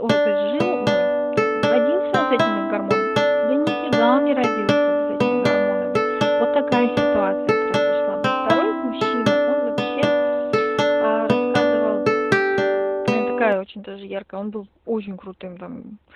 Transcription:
0.09 D4
0.60 B3
0.87 D4
1.37 A4
1.63 D4
2.14 C4
2.39 E4
2.91 A4
3.16 D4
3.67 B3
3.93 D4
4.44 A4
4.69 D4
5.20 B3
5.45 D4
5.95 A4
6.21 D4
6.72 B3
6.97 D4
7.49 A4
7.74 D4
8.24 C4
8.50 E4
9.01 A4
9.26 D4
9.78 B3
10.03 D4
10.53 A4
10.79 D4
11.30 B3
11.55 D4
12.06 A4
12.32 G4
12.58 D4
13.08 B3

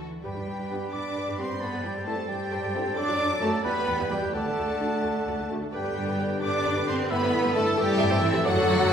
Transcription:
0.01 E3
0.23 G2 G3 G4 B4 G5 B5
0.35 G2 D4 G4
0.47 G2 B3 D4
0.59 G2 D4 G4
0.69 G2 B3 D4 G4 B4
0.92 G2 B3 D4 D5 D6
1.16 G2 G4 B4
1.28 G2 D4 G4
1.38 G2 B3 C4 D4 G4 C5 C6
1.50 G2 D4 G4
1.60 G2 B3 A4 B4 C5 A5 B5
1.73 G2 G4 A4
1.84 G2 G3 E4 G4 G5
1.95 G2 G4 A4
2.05 G2 A3 C4 E4 A4 C5 A5
2.28 G2 G3 E4 G4 G5
2.51 G2 A4 C5
2.63 G2 G4 A4
2.73 G2 C4 E4 G4 A4
2.85 G2 G4 A4
2.96 F#2 F#3 D4 A4 D5 D6
3.08 F#2 F#4
3.19 F#2 D4
3.30 F#2 F#4
3.40 F#2 A3 F#4 A4 A5
3.64 E2 G3 B3 E4 B4 G5 B5
3.87 E2 G4 B4
3.99 E2 E4 G4
4.09 E2 B2 G3 B3 E4 G4 B4 G5
4.22 E2 E4 G4
4.33 D2 D3 A3 F#4 A4 D5 F#5 A5
4.45 D2 D4 A4
4.58 D2 A3 F#4
4.69 D2 D4 A4
4.80 D2 D3 A3 D4 F#4 D5
5.04 D2 A3 F#4
5.27 D2 F#4 D5
5.38 D2 D4 A4
5.49 D2 D3 A3 D4 F#4
5.62 D2 D4 A4
5.72 G2 D3 G3 B3 D4 G4 B4 D5 G5
5.84 G2 G4 B4
5.95 G2 D4 G4
6.06 G2 G4 B4
6.18 G2 B4 D5
6.41 G2 D3 D4 G4 B4 D5 G5 D6
6.64 G2 B4 D5
6.76 G2 G4 B4
6.87 G2 C4 D4 G4 C5 C6
6.99 G2 G4 B4
7.09 G2 E3 A3 B3 E4 A4 B4 E5 B5
7.21 G2 G4 C5
7.32 G2 E4 A4
7.44 G2 G4 C5
7.55 G2 A3 A4 E5 A5
7.77 G2 C3 E3 G3 E4 G4 A4 E5 G5
7.99 G2 A4 E5
8.11 G2 G4 C5
8.22 G2 E3 E4 A4 E5
8.33 G2 G4 C5
8.44 F#2 D3 F#3 F#4 A4 D5 F#5
8.56 F#2 F#4 A4
8.67 F#2 D4 F#4
8.79 F#2 F#4 A4

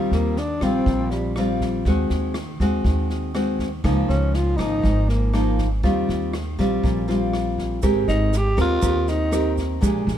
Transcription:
Already playing: D#2 D#3 G3 C4 F4
0.11 D#2 A#3, snare
0.37 D4, snare
0.61 A#1 G3 C4 F4, kick, cross-stick, snare
0.86 A#1 A#2, kick, snare
1.10 G3, snare
1.36 G3 C4 F4, cross-stick, snare
1.61 kick, snare
1.85 D#2 D#3 G#3 C4 F#4, kick, snare
2.10 D#2, snare
2.34 cross-stick, snare
2.60 D#2 G#3 C4 F#4, kick, snare
2.85 D#2 D#3, kick, snare
3.10 snare
3.34 G#3 C4 F#4, cross-stick, snare
3.59 kick, snare
3.84 C#2 C#3 F3 A#3 D#4, kick, cross-stick, snare
4.08 C#2 C#4, snare
4.34 F4, snare
4.57 G#1 F3 A#3 D#4, kick, cross-stick, snare
4.82 G#1 G#2, kick, snare
5.09 A#3, snare
5.33 F3 A#3 D#4, cross-stick, snare
5.58 kick, snare
5.83 D#2 D#3 G3 C4 F4, kick, snare
6.09 D#2, snare
6.33 cross-stick, snare
6.58 A#1 G3 C4 F4, kick, snare
6.83 A#1 A#2, kick, snare
7.08 G3 C4 F4, snare
7.33 cross-stick, snare
7.58 kick, snare
7.82 G#1 G#3 C4 G4 A#4, kick, cross-stick, snare, shaker
8.08 G#1 D#4, snare, shaker
8.33 snare, shaker
8.37 G4
8.57 D#2 C4 G4 A#4, kick, cross-stick, snare, shaker
8.61 F4
8.82 D#2 D#3 C4 G4 A#4, kick, snare, shaker
9.08 D#4, snare, shaker
9.31 C4 G4 A#4, cross-stick, snare, shaker
9.58 kick, snare, shaker
9.81 A#1 A#2 G#3 D4 G4, kick, snare, shaker
10.07 A#1, snare, shaker

